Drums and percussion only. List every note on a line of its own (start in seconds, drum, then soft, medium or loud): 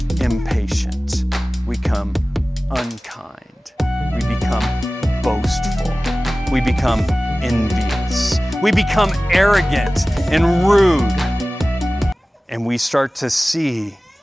0.00 closed hi-hat medium
0.10 closed hi-hat medium
0.17 closed hi-hat medium
0.21 kick loud
0.21 closed hi-hat medium
0.30 closed hi-hat medium
0.51 kick loud
0.51 closed hi-hat medium
0.71 kick loud
0.92 closed hi-hat medium
1.13 closed hi-hat medium
1.33 clap loud
1.33 closed hi-hat medium
1.54 closed hi-hat medium
1.74 closed hi-hat medium
1.85 kick loud
1.95 closed hi-hat medium
2.15 kick loud
2.15 closed hi-hat medium
2.36 kick loud
2.56 closed hi-hat medium
2.77 clap loud
2.77 closed hi-hat medium
2.77 open hi-hat medium
2.84 closed hi-hat medium
2.91 closed hi-hat medium
2.98 closed hi-hat medium
3.04 closed hi-hat medium
3.11 closed hi-hat medium
3.80 kick loud
3.80 closed hi-hat medium
4.21 closed hi-hat medium
4.41 closed hi-hat medium
4.52 closed hi-hat medium
4.62 clap loud
4.62 closed hi-hat medium
4.83 closed hi-hat medium
5.03 kick loud
5.03 closed hi-hat medium
5.24 closed hi-hat medium
5.44 kick loud
5.44 closed hi-hat medium
5.65 closed hi-hat medium
5.72 closed hi-hat medium
5.78 closed hi-hat medium
5.85 closed hi-hat medium
6.06 clap loud
6.06 closed hi-hat medium
6.26 clap loud
6.26 closed hi-hat medium
6.47 closed hi-hat medium
6.67 kick loud
6.67 closed hi-hat soft
6.78 kick loud
6.78 closed hi-hat medium
6.88 kick medium
6.88 open hi-hat medium
6.99 kick medium
7.09 kick loud
7.09 closed hi-hat medium
7.50 closed hi-hat medium
7.70 closed hi-hat medium
7.81 closed hi-hat medium
7.91 clap loud
7.91 closed hi-hat medium
8.11 closed hi-hat medium
8.32 kick loud
8.32 closed hi-hat medium
8.52 closed hi-hat medium
8.73 kick loud
8.73 closed hi-hat medium
8.93 closed hi-hat medium
8.99 closed hi-hat medium
9.04 closed hi-hat medium
9.09 closed hi-hat medium
9.14 closed hi-hat medium
9.35 kick loud
9.35 clap loud
9.35 closed hi-hat medium
9.55 clap loud
9.55 closed hi-hat medium
9.76 closed hi-hat medium
9.87 cross-stick loud
9.87 closed hi-hat medium
9.96 kick loud
9.96 closed hi-hat soft
10.02 closed hi-hat medium
10.07 kick loud
10.07 closed hi-hat medium
10.12 closed hi-hat medium
10.17 kick medium
10.17 open hi-hat medium
10.28 kick medium
10.37 kick loud
10.37 closed hi-hat medium
10.78 closed hi-hat medium
10.99 closed hi-hat medium
11.10 closed hi-hat medium
11.19 clap loud
11.19 closed hi-hat medium
11.40 closed hi-hat medium
11.61 kick loud
11.61 closed hi-hat medium
11.81 closed hi-hat medium
12.02 kick loud
12.02 closed hi-hat medium